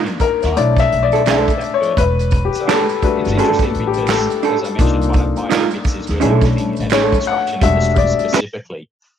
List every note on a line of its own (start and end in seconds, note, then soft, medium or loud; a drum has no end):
0.00 0.16 A#3 medium
0.00 0.16 D4 soft
0.00 0.17 D#4 soft
0.00 0.17 F4 medium
0.06 closed hi-hat soft
0.06 maracas soft
0.20 0.57 A#4 medium
0.20 muted upright bass stroke soft
0.20 kick medium
0.20 closed hi-hat medium
0.20 maracas soft
0.43 0.55 D#2 medium
0.43 snare soft
0.43 closed hi-hat soft
0.43 maracas soft
0.56 0.87 B1 loud
0.56 1.58 A3 medium
0.56 1.58 D4 soft
0.56 1.58 E4 medium
0.56 1.58 C#5 soft
0.56 0.80 D5 medium
0.56 closed hi-hat medium
0.56 maracas medium
0.77 1.04 E5 loud
0.77 kick loud
0.77 snare soft
0.77 closed hi-hat soft
0.77 maracas soft
0.92 1.42 B1 medium
0.92 closed hi-hat medium
1.03 1.75 D5 medium
1.12 1.22 D4 soft
1.12 1.21 E4 medium
1.12 1.21 A4 medium
1.12 closed hi-hat soft
1.12 maracas soft
1.26 1.50 D4 medium
1.26 1.50 E4 medium
1.26 1.50 A4 medium
1.26 finger snap medium
1.26 snare loud
1.26 clap medium
1.26 maracas medium
1.48 kick medium
1.48 closed hi-hat soft
1.48 maracas soft
1.61 closed hi-hat medium
1.61 maracas soft
1.74 1.79 C#5 medium
1.83 closed hi-hat soft
1.83 maracas soft
1.97 2.48 E1 loud
1.97 2.46 B4 medium
1.97 kick loud
1.97 closed hi-hat loud
1.97 maracas medium
2.19 closed hi-hat soft
2.19 maracas soft
2.31 kick medium
2.31 closed hi-hat medium
2.31 maracas soft
2.45 2.69 G4 medium
2.55 muted upright bass stroke soft
2.55 closed hi-hat soft
2.55 maracas soft
2.68 2.84 D4 medium
2.68 2.84 G4 medium
2.68 3.04 A4 medium
2.68 2.84 A4 medium
2.68 finger snap medium
2.68 snare loud
2.68 clap medium
2.68 maracas medium
2.89 closed hi-hat soft
2.89 maracas soft
3.02 4.05 G3 medium
3.02 4.05 A3 soft
3.02 4.05 D4 soft
3.02 4.05 F#4 medium
3.02 3.40 B4 medium
3.02 muted upright bass stroke soft
3.02 kick medium
3.02 closed hi-hat medium
3.02 maracas soft
3.25 3.38 G1 medium
3.25 snare soft
3.25 closed hi-hat soft
3.25 maracas soft
3.37 3.61 D4 medium
3.37 3.62 G4 medium
3.37 3.87 A4 medium
3.37 3.62 A4 medium
3.37 closed hi-hat medium
3.37 maracas medium
3.59 kick medium
3.59 snare soft
3.59 closed hi-hat soft
3.59 maracas soft
3.74 4.24 A1 medium
3.74 closed hi-hat medium
3.87 4.10 G4 medium
3.94 closed hi-hat soft
3.94 maracas soft
4.07 5.11 A4 medium
4.07 finger snap medium
4.07 snare loud
4.07 clap medium
4.07 maracas medium
4.30 closed hi-hat soft
4.30 maracas soft
4.43 4.56 D4 medium
4.43 4.57 G4 medium
4.43 4.57 A4 medium
4.43 closed hi-hat medium
4.43 maracas soft
4.65 closed hi-hat soft
4.65 maracas soft
4.79 5.30 C2 loud
4.79 5.81 A#3 soft
4.79 5.81 D4 medium
4.79 5.81 D#4 soft
4.79 5.82 F4 medium
4.79 kick loud
4.79 closed hi-hat loud
4.79 maracas medium
5.01 closed hi-hat soft
5.01 maracas soft
5.13 kick medium
5.13 closed hi-hat medium
5.13 maracas soft
5.36 muted upright bass stroke soft
5.36 closed hi-hat soft
5.36 maracas soft
5.49 5.66 D#4 medium
5.49 5.66 F4 medium
5.49 5.67 A#4 medium
5.49 finger snap medium
5.49 snare loud
5.49 clap medium
5.49 maracas medium
5.71 closed hi-hat soft
5.71 maracas soft
5.84 muted upright bass stroke soft
5.84 kick medium
5.84 closed hi-hat medium
5.84 maracas soft
6.07 6.24 D#2 medium
6.07 snare soft
6.07 closed hi-hat soft
6.07 maracas soft
6.20 6.53 B1 loud
6.20 7.22 A3 medium
6.20 7.22 C#4 soft
6.20 6.44 D4 medium
6.20 7.23 D4 soft
6.20 6.44 E4 medium
6.20 7.23 E4 medium
6.20 6.44 A4 medium
6.20 closed hi-hat medium
6.20 maracas medium
6.41 kick medium
6.41 snare soft
6.41 closed hi-hat soft
6.41 maracas soft
6.58 closed hi-hat medium
6.77 7.09 A1 medium
6.77 closed hi-hat soft
6.77 maracas soft
6.90 7.15 D4 medium
6.90 7.15 E4 medium
6.90 7.28 C#5 medium
6.90 finger snap medium
6.90 snare loud
6.90 clap medium
6.90 maracas medium
6.94 7.16 A4 medium
7.12 kick medium
7.12 closed hi-hat soft
7.12 maracas soft
7.25 7.63 F#5 medium
7.25 open hi-hat soft
7.25 maracas soft
7.47 closed hi-hat soft
7.47 maracas soft
7.61 8.12 E1 loud
7.61 8.11 G3 medium
7.61 8.12 A3 soft
7.61 8.12 D4 soft
7.61 8.12 F#4 medium
7.61 7.98 E5 medium
7.61 kick loud
7.61 closed hi-hat loud
7.61 maracas medium
7.84 closed hi-hat soft
7.84 maracas soft
7.96 8.34 D5 medium
7.96 kick medium
7.96 closed hi-hat medium
7.96 maracas soft
8.19 muted upright bass stroke soft
8.19 closed hi-hat soft
8.19 maracas soft
8.33 8.41 D4 medium
8.33 8.41 G4 medium
8.33 8.41 A4 medium
8.33 8.41 B4 medium
8.33 finger snap medium
8.33 snare loud
8.33 clap medium
8.33 maracas medium